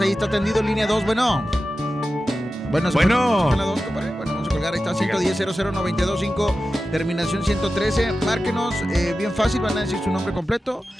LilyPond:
<<
  \new Staff \with { instrumentName = "Clean electric guitar" } { \time 6/8 \key fis \minor \tempo 4. = 81 cis''4 a'8 e''4 d''8 | d''4 a'8 e''4 d''8 | d''4 a'8 e''4 d''8 | cis''4 a'8 e''4 d''8 |
cis''4 a'8 e''4 d''8 | cis''4 fis'4 a'8 e''8 | cis''4 fis'4 a'8 e''8 | }
  \new Staff \with { instrumentName = "Clean electric guitar" } { \time 6/8 \key fis \minor << { r8 cis'4 d'16 e'8. gis8 | r8 cis'4 fis'4 a8 | r8 cis'4 fis'4 a8 | r8 cis'4 e'4 gis8 |
r8 cis'4 e'4 gis8 | e'4 a16 b16 d'16 e'16 b8 a8 | d'16 e'8. b8 e'8 b8 a8 | } \\ { a,4 e4 e,4 | d,4 d4 a,4 | d,4 d4 a,4 | a,4 e4 e,4 |
a,4 e4 e,4 | fis,4 fis4 cis4 | fis,4 fis4 cis4 | } >> }
  \new Staff \with { instrumentName = "Fingered electric bass" } { \clef bass \time 6/8 \key fis \minor a,16 cis,8 e,16 cis,8. a,,8 r16 a,,8 | d,16 r16 d4 b,8 r16 cis,8 d16~ | d16 fis,8 a,,16 fis,8. d,8 r16 d,8 | a,,16 r16 a,4 fis,8 r16 gis,,8 a,16~ |
a,16 cis,8 e,16 cis,8. a,,8 r16 a,,8 | fis,,8. fis,,8 fis,,16 a,,8 fis,16 r16 fis,,16 fis,16~ | fis,16 r8. fis,,8. cis,16 r16 fis,8 e,,16 | }
  \new DrumStaff \with { instrumentName = "Drums" } \drummode { \time 6/8 r4. r4. | <hh bd>8 hh8 hh8 <hh sn>8 hh8 hh8 | <hh bd>8 hh8 <hh bd>8 <hh sn>8 hh8 hh8 | <hh bd>8 hh8 hh8 <hh sn>8 hh8 hh8 |
<hh bd>8 hh8 <hh bd>8 <hh sn>8 hh8 hh8 | <cymc bd>8 hh8 <hh bd>8 <hh sn>8 hh8 hh8 | <hh bd>8 hh8 <hh bd>8 <hh sn>8 hh8 hh8 | }
>>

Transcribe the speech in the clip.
Ahí está atendido línea 2, bueno. Bueno, ¿se Bueno. fue, se fue la 2, compadre? Bueno, vamos a colgar. Ahí está, 110 00925 terminación 113. Márquenos, eh, bien fácil, van a decir su nombre completo,